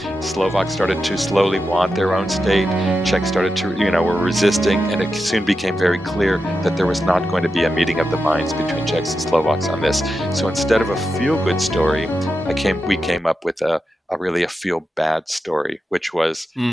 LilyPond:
<<
  \new Staff \with { instrumentName = "Felt piano" } { \time 5/4 \key fis \mixolydian \tempo 4 = 160 dis'8 fis'8 e'8 dis'8 cis'8 dis'8 cis'8 gis'8 fis'8 fis'8 | fis'8 e'8 dis'8 e'8 dis'8 cis'8 cis'8 e'8 fis'8 fis'8 | dis'8 fis'8 e'8 dis'8 cis'8 dis'8 cis'8 gis'8 fis'8 fis'8 | fis'8 e'8 dis'8 e'8 dis'8 cis'8 cis'8 e'8 fis'8 fis'8 |
dis'8 fis'8 e'8 dis'8 cis'8 dis'8 cis'8 gis'8 fis'8 fis'8 | fis'8 e'8 dis'8 e'8 dis'8 cis'8 cis'8 e'8 fis'8 fis'8 | cis'8 fis'8 e'8 dis'8 cis'8 dis'8 cis'8 gis'8 fis'8 fis'8 | }
  \new Staff \with { instrumentName = "String section" } { \time 5/4 \key fis \mixolydian << { <dis gis'>1~ <dis gis'>4 | <cis fis'>1~ <cis fis'>4 | <dis gis'>1~ <dis gis'>4 | <cis fis'>1~ <cis fis'>4 |
<dis gis'>1~ <dis gis'>4 | <cis fis'>1~ <cis fis'>4~ | <cis fis'>1~ <cis fis'>4 | } \\ { ais1~ ais4 | ais1~ ais4~ | ais1~ ais4~ | ais1~ ais4 |
ais1~ ais4 | ais1~ ais4~ | ais1~ ais4 | } >> }
  \new Staff \with { instrumentName = "Cello" } { \clef bass \time 5/4 \key fis \mixolydian dis1~ dis4 | fis1~ fis4 | gis1~ gis8 r8 | e1~ e4 |
dis1~ dis4 | cis1~ cis4~ | cis1~ cis8 r8 | }
  \new Staff \with { instrumentName = "Double bass" } { \clef bass \time 5/4 \key fis \mixolydian dis,4 ais,,4 dis,4 ais,,4 dis,4 | fis,4 cis,4 fis,4 cis,4 fis,4 | dis,4 ais,,4 dis,4 ais,,4 e,4 | fis,4 cis,4 fis,4 cis,4 fis,4 |
dis,4 ais,,4 dis,4 ais,,4 e,4 | fis,4 cis,4 fis,4 cis,4 fis,4 | fis,4 cis,4 fis,4 cis,4 dis,4 | }
>>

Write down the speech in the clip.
Slovaks started to slowly want their own state. Czechs started to, you know, were resisting, and it soon became very clear that there was not going to be a meeting of the minds between Czechs and Slovaks on this. So instead of a feel-good story, I came, we came up with a, a really a feel-bad story, which was mm.